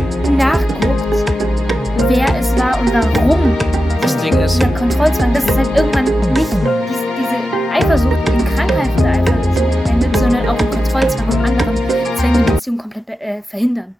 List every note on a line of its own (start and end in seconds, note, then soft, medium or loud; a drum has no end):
0.00 0.81 C3 medium
0.00 0.79 F3 medium
0.00 0.81 F3 medium
0.00 1.97 G#3 medium
0.00 0.80 C4 medium
0.00 1.97 D#4 medium
0.00 0.80 G#4 medium
0.00 1.97 G#4 medium
0.00 0.81 D#5 medium
0.11 0.22 A#1 loud
0.11 shaker medium
0.24 0.49 C2 medium
0.24 high bongo medium
0.24 shaker medium
0.40 shaker medium
0.53 0.78 G#1 medium
0.53 0.65 G#4 medium
0.53 kick medium
0.53 shaker medium
0.69 low bongo medium
0.69 shaker medium
0.80 1.21 G#1 loud
0.80 3.13 C3 medium
0.80 1.98 D#3 medium
0.80 1.95 G#3 medium
0.80 1.96 G#4 medium
0.80 0.94 A#4 loud
0.80 0.90 A#4 medium
0.80 finger snap medium
0.80 kick loud
0.80 cross-stick medium
0.80 low conga medium
0.80 shaker medium
0.85 1.98 D#5 medium
0.90 1.98 C5 medium
0.98 shaker medium
1.12 1.23 G#4 medium
1.12 low bongo medium
1.27 1.77 A#1 medium
1.27 finger snap medium
1.27 kick medium
1.27 cross-stick loud
1.27 shaker medium
1.40 1.52 G#4 medium
1.40 high bongo medium
1.40 shaker medium
1.57 shaker soft
1.69 1.81 A#4 medium
1.69 finger snap medium
1.69 cross-stick medium
1.69 mid tom medium
1.69 high bongo medium
1.85 1.97 G#1 medium
1.85 shaker medium
1.96 2.24 A#1 loud
1.96 3.14 F3 medium
1.96 3.12 A#3 medium
1.96 4.30 A#3 medium
1.96 3.14 F4 medium
1.96 3.13 A#4 medium
1.96 4.30 A#4 medium
1.96 2.20 C5 medium
1.96 3.13 C5 medium
1.96 low conga medium
1.96 shaker medium
2.01 3.14 F5 medium
2.15 shaker soft
2.27 2.66 A#1 medium
2.27 finger snap medium
2.27 kick medium
2.27 cross-stick loud
2.27 low bongo medium
2.27 low conga medium
2.27 shaker medium
2.44 shaker medium
2.57 high bongo medium
2.57 shaker medium
2.73 2.98 G1 medium
2.73 shaker medium
2.87 2.98 G4 medium
2.87 shaker medium
3.02 3.13 D2 medium
3.02 low bongo medium
3.02 shaker medium
3.13 3.54 D#2 loud
3.13 4.28 D#3 medium
3.13 4.31 D#3 medium
3.13 4.31 G3 medium
3.13 4.29 A#3 medium
3.13 4.31 G4 medium
3.13 4.30 G4 medium
3.13 3.27 A#4 loud
3.13 finger snap medium
3.13 kick loud
3.13 cross-stick medium
3.13 low conga medium
3.13 shaker medium
3.18 3.74 D#5 medium
3.31 shaker medium
3.45 3.56 G4 medium
3.45 low bongo medium
3.60 3.97 D#2 medium
3.60 finger snap medium
3.60 kick medium
3.60 cross-stick loud
3.60 shaker medium
3.73 3.85 G4 medium
3.73 high bongo medium
3.73 shaker medium
3.90 4.03 F5 medium
3.90 4.02 A#5 medium
3.90 shaker soft
4.02 4.14 A#4 medium
4.02 4.18 D5 medium
4.02 4.18 G5 medium
4.02 finger snap medium
4.02 cross-stick medium
4.02 mid tom medium
4.02 high bongo medium
4.18 4.47 A#4 medium
4.18 4.33 D#5 medium
4.18 shaker soft
4.30 4.70 F2 loud
4.30 5.47 C3 medium
4.30 5.45 F3 medium
4.30 5.47 F3 medium
4.30 6.63 G#3 medium
4.30 5.46 C4 medium
4.30 6.63 D#4 medium
4.30 6.63 G#4 medium
4.30 5.46 G#4 medium
4.30 4.53 C5 medium
4.30 kick loud
4.30 low conga medium
4.30 shaker medium
4.35 5.48 D#5 medium
4.48 shaker soft
4.61 finger snap medium
4.61 kick medium
4.61 cross-stick loud
4.61 low bongo medium
4.61 low conga medium
4.61 shaker medium
4.77 4.88 A#1 loud
4.77 shaker medium
4.90 5.15 C2 medium
4.90 high bongo medium
4.90 shaker medium
5.06 shaker medium
5.20 5.44 G#1 medium
5.20 5.31 G#4 medium
5.20 kick medium
5.20 shaker medium
5.35 low bongo medium
5.35 shaker medium
5.46 5.87 G#1 loud
5.46 6.64 C3 medium
5.46 6.64 D#3 medium
5.46 6.61 G#3 medium
5.46 6.62 G#4 medium
5.46 5.60 A#4 loud
5.46 6.63 C5 medium
5.46 finger snap medium
5.46 kick loud
5.46 cross-stick medium
5.46 low conga medium
5.46 shaker medium
5.51 6.64 D#5 medium
5.64 shaker medium
5.77 5.89 G#4 medium
5.77 low bongo medium
5.77 shaker medium
5.93 6.43 A#1 medium
5.93 finger snap medium
5.93 kick loud
5.93 cross-stick loud
5.93 shaker medium
6.06 6.18 G#4 medium
6.06 high bongo medium
6.06 shaker medium
6.22 mid tom medium
6.22 shaker soft
6.36 6.47 A#4 medium
6.36 finger snap medium
6.36 cross-stick medium
6.36 open hi-hat medium
6.36 high bongo medium
6.51 6.63 G#1 medium
6.51 mid tom medium
6.51 shaker soft
6.62 7.80 C3 medium
6.62 7.80 F3 medium
6.62 7.78 A#3 medium
6.62 7.80 A#3 medium
6.62 7.80 F4 medium
6.62 7.79 A#4 medium
6.62 7.80 A#4 medium
6.62 6.86 C5 medium
6.62 7.80 C5 medium
6.67 7.23 F5 medium
7.23 7.51 F5 medium
7.23 7.51 A#5 medium
7.52 7.64 G4 medium
7.52 7.68 G5 medium
7.52 7.68 C6 medium
7.68 7.96 F5 medium
7.68 7.96 A#5 medium
7.79 8.20 D#2 loud
7.79 8.94 D#3 medium
7.79 8.97 D#3 medium
7.79 8.97 G3 medium
7.79 8.95 A#3 medium
7.79 8.97 A#3 medium
7.79 8.97 G4 medium
7.79 7.93 G4 medium
7.79 8.96 G4 medium
7.79 8.97 A#4 medium
7.79 finger snap medium
7.79 kick loud
7.79 cross-stick medium
7.79 low conga medium
7.79 shaker medium
7.84 8.97 D#5 medium
7.97 shaker medium
8.11 8.22 A#4 medium
8.11 low bongo medium
8.26 8.76 C2 medium
8.26 8.36 G4 medium
8.26 finger snap medium
8.26 kick loud
8.26 cross-stick loud
8.26 low bongo medium
8.26 shaker medium
8.39 high bongo medium
8.39 shaker medium
8.56 shaker soft
8.69 8.80 C5 medium
8.69 finger snap medium
8.69 cross-stick medium
8.69 mid tom medium
8.84 8.96 A#1 medium
8.84 shaker soft
8.95 9.36 F2 loud
8.95 12.44 C3 medium
8.95 10.11 F3 medium
8.95 10.13 F3 medium
8.95 11.29 G#3 medium
8.95 10.12 C4 medium
8.95 11.29 D#4 medium
8.95 10.13 G#4 medium
8.95 kick loud
8.95 low conga medium
8.95 shaker medium
9.00 10.13 D#5 medium
9.14 shaker soft
9.27 9.39 A#4 medium
9.27 finger snap medium
9.27 kick medium
9.27 cross-stick loud
9.27 low bongo medium
9.27 low conga medium
9.27 shaker medium
9.43 9.54 F2 loud
9.43 shaker medium
9.56 9.81 D#2 medium
9.56 9.77 C5 medium
9.56 high bongo medium
9.56 shaker medium
9.72 shaker medium
9.85 10.10 D#2 medium
9.85 kick loud
9.85 shaker medium
10.01 high bongo medium
10.01 low bongo medium
10.01 shaker medium
10.12 10.53 G#1 loud
10.12 11.30 D#3 medium
10.12 11.27 G#3 medium
10.12 11.28 G#4 medium
10.12 11.30 G#4 medium
10.12 10.26 G#4 medium
10.12 11.29 C5 medium
10.12 finger snap medium
10.12 kick loud
10.12 cross-stick medium
10.12 low conga medium
10.12 shaker medium
10.17 11.30 D#5 medium
10.30 shaker medium
10.44 10.55 A#4 medium
10.44 low bongo medium
10.59 11.09 A#1 medium
10.59 10.69 G#4 medium
10.59 finger snap medium
10.59 kick loud
10.59 cross-stick loud
10.59 low bongo medium
10.59 shaker medium
10.72 high bongo medium
10.72 shaker medium
10.89 shaker soft
11.01 11.13 C5 medium
11.01 finger snap medium
11.01 cross-stick medium
11.01 mid tom medium
11.17 11.29 G#1 medium
11.17 shaker soft
11.29 11.70 A#1 loud
11.29 12.46 F3 medium
11.29 12.44 A#3 medium
11.29 12.59 A#3 medium
11.29 12.47 F4 medium
11.29 12.45 A#4 medium
11.29 12.59 A#4 loud
11.29 11.60 C5 medium
11.29 low conga medium
11.29 shaker medium
11.34 11.40 E5 medium
11.40 11.64 F5 medium
11.47 shaker soft
11.60 11.72 A#4 medium
11.60 finger snap medium
11.60 kick medium
11.60 cross-stick loud
11.60 low bongo medium
11.60 low conga medium
11.60 shaker medium
11.76 11.87 A#1 loud
11.76 shaker medium
11.89 12.10 C5 medium
11.89 high bongo medium
11.89 shaker medium
12.05 12.18 G#5 medium
12.05 12.18 D6 medium
12.05 shaker medium
12.18 12.43 D2 medium
12.18 12.34 G5 medium
12.18 12.34 C6 medium
12.18 shaker medium
12.34 12.59 C5 medium
12.34 12.59 F5 medium
12.34 high bongo medium
12.34 low bongo medium
12.34 shaker medium
12.45 12.59 D#2 loud
12.45 12.59 D#3 medium
12.45 12.59 G3 medium
12.45 12.59 A#3 medium
12.45 12.59 G4 medium
12.45 12.59 G4 loud
12.45 12.59 G4 medium
12.45 finger snap medium
12.45 kick loud
12.45 cross-stick medium
12.45 low conga medium
12.45 shaker medium
12.50 12.59 D#5 medium